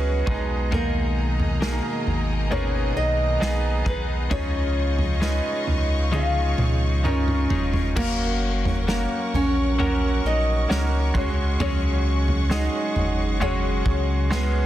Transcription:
Already playing: sub bass C#2, clean electric guitar F#3 C#4 F#4 G#4, nylon-string guitar B3 B4, grand piano C#4 F#4 G#4 C#5 D#5, string section G#4 C#5 F#5 C#6
0.26 sub bass B1, grand piano B2 G#3 D#4 G#4, clean electric guitar B3 D#4 G#4, string section G#4 D#5 G#5 A#5, kick, floor tom
0.71 clean electric guitar B2 D#3 A#3 D#4 G#4, nylon-string guitar A#3 A#4, floor tom
1.40 floor tom
1.60 grand piano B2 D#4 G#4 A#4, clean electric guitar A#3 D#4 G#4, nylon-string guitar A#3 A#4, snare
2.07 sub bass G#1, floor tom
2.50 clean electric guitar B2 D#3 A#3 B3 D#4 G#4, grand piano B3 D#4 G#4 A#4, nylon-string guitar C#4 C#5, floor tom
2.97 sub bass B1, nylon-string guitar D#4 D#5
3.40 sub bass B1, clean electric guitar A#3 B3 D#4 G#4, grand piano B3 D#4 G#4, snare
3.85 sub bass B1, clean electric guitar B3 D#4 G#4, nylon-string guitar B3 B4, kick, floor tom
4.30 sub bass C#2, clean electric guitar C#3 F3 G#3 C#4 D#4 G#4, grand piano C#3 C#4 D#4 F4 G#4, nylon-string guitar C#4 C#5, string section F5 C#6, kick, floor tom
4.99 floor tom
5.20 clean electric guitar G#3 C#4 D#4 G#4, grand piano C#4 D#4 F4 B4, nylon-string guitar D#4 D#5, snare
5.67 sub bass C#2, floor tom
6.11 clean electric guitar C#3 F3 G#3 C#4 D#4 G#4, grand piano C#4 D#4 F4 G#4, nylon-string guitar F4 F5, high tom
6.58 sub bass C#2, mid tom
7.03 clean electric guitar G#3 C#4 D#4 G#4, grand piano C#4 D#4 F4 A#4, nylon-string guitar C#4 C#5, mid tom
7.28 mid tom
7.50 sub bass F1, clean electric guitar G#3 C#4 D#4 G#4, floor tom
7.73 floor tom
7.95 sub bass F#1, clean electric guitar F#3 C#4 F#4 A#4, grand piano A#3 C#4 F#4 A#4, nylon-string guitar A#3 A#4, string section A#4 C#5 F#5 C#6, kick, floor tom, crash
8.65 floor tom
8.87 clean electric guitar F#3 C#4 F#4 A#4, grand piano A#3 C#4 F#4 A#4, nylon-string guitar A#3 A#4, snare
9.33 sub bass A#1, nylon-string guitar C#4 C#5, floor tom
9.78 clean electric guitar F#3 C#4 F#4 A#4, grand piano A#3 C#4 F#4 A#4, floor tom
10.24 sub bass A#1, nylon-string guitar D#4 D#5
10.68 sub bass C#2, clean electric guitar F#3 C#4 F#4 A#4, grand piano A#3 C#4 F#4 A#4, snare
11.14 sub bass C#2, grand piano C#3 G#3 C#4 F#4 G#4, nylon-string guitar C#4 C#5, clean electric guitar C#4 F#4 G#4, string section G#4 F#5, kick, floor tom
11.59 sub bass C#2, clean electric guitar C#3 F#3 C#4 F#4 G#4, nylon-string guitar C#4 C#5, floor tom
12.28 floor tom
12.50 clean electric guitar F#3 C#4 F#4 G#4, grand piano G#3 C#4 F#4 G#4, nylon-string guitar D#4 D#5, snare
12.96 sub bass F#1, floor tom
13.40 clean electric guitar C#3 F#3 C#4 F#4 G#4, grand piano G#3 C#4 F#4 G#4, nylon-string guitar C#4 C#5, floor tom
13.86 sub bass C#2, kick
14.30 clean electric guitar F#3 C#4 F#4 G#4, grand piano G#3 C#4 F#4 G#4, nylon-string guitar B3 B4, snare

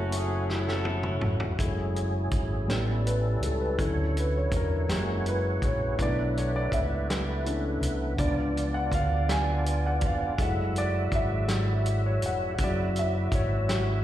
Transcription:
Already playing: fingered electric bass F#1, tonewheel organ F#3 A3 E4 F#4, horn section A3 C#4 F#4, grand piano A3 F#4 E5 G#5
0.12 horn section G#4, closed hi-hat
0.50 horn section C#4 E4 A4, snare
0.68 snare
0.85 high tom
1.03 mid tom
1.21 fingered electric bass F1, mid tom
1.40 floor tom
1.57 fingered electric bass F#1, tonewheel organ F#3 G#3 E4 G#4, grand piano G#3 A3 E4, kick, closed hi-hat
1.67 tonewheel organ C#4
1.96 closed hi-hat
2.31 fingered electric bass G#1, kick, closed hi-hat
2.67 fingered electric bass A1, grand piano G3 B3 C#4 C#5, tonewheel organ G3 C#4 E4 A4, snare, closed hi-hat
3.07 grand piano B4, closed hi-hat
3.40 fingered electric bass C#2, grand piano A4, closed hi-hat
3.61 grand piano B4
3.77 fingered electric bass D2, tonewheel organ D3 F#3 E4 C#5, grand piano E3 F#3 C#4 A4, kick, closed hi-hat
4.17 grand piano B4, closed hi-hat
4.37 grand piano C#5
4.52 fingered electric bass E2, kick, closed hi-hat
4.57 grand piano A#4
4.87 fingered electric bass F#1, grand piano E3 G#3 A#3, tonewheel organ C#4 E4 F#4 C#5, snare, closed hi-hat
5.26 grand piano B4, closed hi-hat
5.62 fingered electric bass A#1, grand piano C#5, kick, closed hi-hat
5.97 fingered electric bass B1, grand piano E3 A3 D4 C#5, tonewheel organ A3 C#4 E4 B4, kick, closed hi-hat
6.02 tonewheel organ B3, grand piano D5
6.37 grand piano C#5, closed hi-hat
6.56 grand piano D5
6.71 fingered electric bass C#2, grand piano E5, kick, closed hi-hat
7.10 snare, closed hi-hat
7.44 grand piano E3 A3 C#4 D4, closed hi-hat
7.81 fingered electric bass C2, closed hi-hat
8.18 fingered electric bass C#2, grand piano F3 B3 D4 D5, tonewheel organ B3 D4 F4 D5, kick, closed hi-hat
8.57 closed hi-hat
8.74 grand piano F#5
8.91 fingered electric bass D2, grand piano F5, kick, closed hi-hat
9.29 grand piano G#5, snare, closed hi-hat
9.66 closed hi-hat
9.86 grand piano F#5
10.01 fingered electric bass F1, kick, closed hi-hat
10.06 grand piano F5
10.38 fingered electric bass F#1, tonewheel organ F#3 E4 F#4 E5, grand piano G#3 A3 E4, kick, closed hi-hat
10.42 grand piano F#5
10.76 grand piano D5, closed hi-hat
11.11 fingered electric bass G#1, grand piano E5, kick, closed hi-hat
11.48 snare, closed hi-hat
11.86 closed hi-hat
12.06 grand piano C#5
12.22 fingered electric bass F1, grand piano F#5, closed hi-hat
12.58 fingered electric bass F#1, grand piano C#3 F#3 E4, tonewheel organ F#3 E4 F#4 E5, kick, closed hi-hat
12.64 grand piano D5
12.96 grand piano E5, closed hi-hat
13.32 fingered electric bass G#1, grand piano C#5, kick, closed hi-hat
13.69 grand piano F#4, snare, closed hi-hat

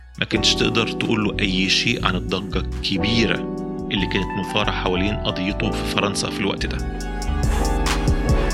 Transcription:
0.31 fingered electric bass E1, tine electric piano E3 G3 B3
0.36 tine electric piano D4 F#4
1.33 fingered electric bass F#1
2.00 fingered electric bass A1
2.33 muted fingered electric bass stroke
2.53 fingered electric bass B1
2.96 fingered electric bass E1, tine electric piano E3 F#3 B3
3.00 tine electric piano D4 F#4
3.04 tine electric piano G3
3.97 fingered electric bass G1, tine electric piano A5
4.17 tine electric piano B5
4.30 tine electric piano A5
4.49 tine electric piano G5
4.63 fingered electric bass F#1, tine electric piano F#5
4.96 fingered electric bass E1, tine electric piano E5
5.30 tine electric piano D5
5.49 fingered electric bass G#1
5.60 fingered electric bass A1, tine electric piano E3 A3 B3
5.64 tine electric piano D4 G4
5.95 clean electric guitar C#4 F#4 A#4 C#5
6.08 clean electric guitar D4 G4 B4 D5
6.29 clean electric guitar D4 G4 B4 D5
6.61 fingered electric bass B1
6.94 muted clean electric guitar stroke
7.27 fingered electric bass D2, clean electric guitar D4 G4 B4 D5
7.59 fingered electric bass C2, tine electric piano D#3 A#3 C4 D4 G4
7.92 fingered electric bass A#1
8.23 fingered electric bass B1, tine electric piano C#3 A3 B3
8.27 tine electric piano D3 F#4 C#5

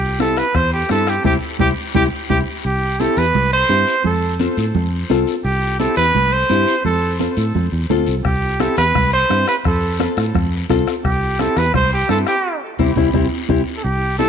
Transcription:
Already playing: fingered electric bass C2, trumpet G4
0.19 nylon-string guitar C4 E4 G4, trumpet A4, bombo rim, high conga, short guiro
0.37 trumpet B4, bombo rim, short guiro
0.54 fingered electric bass E2, trumpet C5, bombo low, bombo rim, high conga, long guiro
0.73 trumpet G4
0.89 fingered electric bass G2, nylon-string guitar C4 E4 G4, trumpet A4, bombo rim, high conga, short guiro
1.07 trumpet G4, bombo rim, short guiro
1.24 fingered electric bass C2, nylon-string guitar C4 E4 G4, trumpet G4, bombo low, low conga, long guiro
1.59 fingered electric bass C2, nylon-string guitar C4 E4 G4, trumpet G4, bombo low, low conga
1.95 fingered electric bass C2, nylon-string guitar C4 E4 G4, trumpet G4, bombo low, low conga, long guiro
2.29 fingered electric bass C2, nylon-string guitar C4 E4 G4, trumpet G4, bombo low, low conga, long guiro
2.64 fingered electric bass C2, trumpet G4, high conga, long guiro
3.00 nylon-string guitar C4 E4 G4, trumpet A4, high conga, short guiro
3.17 fingered electric bass E2, trumpet B4, short guiro
3.35 fingered electric bass C2, high conga, low conga, long guiro
3.53 trumpet C5
3.69 fingered electric bass G2, nylon-string guitar C4 E4 G4, high conga, short guiro
3.87 short guiro
4.04 fingered electric bass F2, trumpet A4, high conga, low conga, long guiro
4.39 nylon-string guitar C4 F4 A4, high conga, short guiro
4.57 fingered electric bass A2, short guiro
4.75 fingered electric bass F2, high conga, low conga, long guiro
5.10 fingered electric bass C2, nylon-string guitar C4 F4 A4, high conga, short guiro
5.27 short guiro
5.44 fingered electric bass C2, trumpet G4, high conga, long guiro
5.79 nylon-string guitar C4 E4 G4, trumpet A4, high conga, short guiro
5.96 fingered electric bass E2, trumpet B4, short guiro
6.14 fingered electric bass C2, high conga, low conga, long guiro
6.33 trumpet C5
6.49 fingered electric bass G2, nylon-string guitar C4 E4 G4, high conga, short guiro
6.67 short guiro
6.85 fingered electric bass F2, trumpet A4, high conga, low conga, long guiro
7.19 nylon-string guitar C4 F4 A4, high conga, short guiro
7.37 fingered electric bass A2, short guiro
7.54 fingered electric bass F2, high conga, low conga, long guiro
7.72 fingered electric bass E2
7.89 fingered electric bass D2, nylon-string guitar C4 F4 A4, high conga, low conga, short guiro
8.07 fingered electric bass C2, short guiro
8.24 fingered electric bass C2, trumpet G4, bombo low, bombo rim, high conga, long guiro
8.59 nylon-string guitar C4 E4 G4, trumpet A4, bombo rim, high conga, short guiro
8.77 fingered electric bass E2, trumpet B4, bombo rim, short guiro
8.95 fingered electric bass C2, bombo low, bombo rim, high conga, low conga, long guiro
9.13 trumpet C5
9.29 fingered electric bass G2, nylon-string guitar C4 E4 G4, bombo rim, high conga, short guiro
9.47 trumpet B4, bombo rim, short guiro
9.64 fingered electric bass F2, trumpet A4, bombo low, bombo rim, high conga, long guiro
9.99 nylon-string guitar C4 F4 A4, bombo rim, high conga, short guiro
10.17 fingered electric bass A2, bombo rim, short guiro
10.35 fingered electric bass F2, bombo low, bombo rim, high conga, low conga, long guiro
10.69 fingered electric bass C2, nylon-string guitar C4 F4 A4, bombo low, bombo rim, high conga, short guiro
10.87 bombo rim, short guiro
11.04 fingered electric bass C2, trumpet G4, bombo low, bombo rim, high conga, long guiro
11.39 nylon-string guitar C4 E4 G4, trumpet A4, bombo rim, high conga, short guiro
11.57 fingered electric bass E2, trumpet B4, bombo rim, short guiro
11.74 fingered electric bass C2, trumpet C5, bombo low, bombo rim, high conga, low conga, long guiro
11.93 trumpet G4
12.08 fingered electric bass G2, nylon-string guitar C4 E4 G4, trumpet A4, bombo rim, high conga, short guiro
12.26 trumpet G4, bombo rim, short guiro
12.79 fingered electric bass C2, nylon-string guitar C4 E4 G4, bombo low, high conga, long guiro
12.96 fingered electric bass C2, nylon-string guitar C4 E4 G4, bombo low, high conga, long guiro
13.13 fingered electric bass C2, nylon-string guitar C4 E4 G4, bombo low, high conga, long guiro
13.49 fingered electric bass C2, nylon-string guitar C4 E4 G4, bombo low, high conga, long guiro
13.77 trumpet A4
13.84 fingered electric bass C2, trumpet G4, high conga
14.19 nylon-string guitar C4 E4 G4, trumpet A4, high conga, short guiro

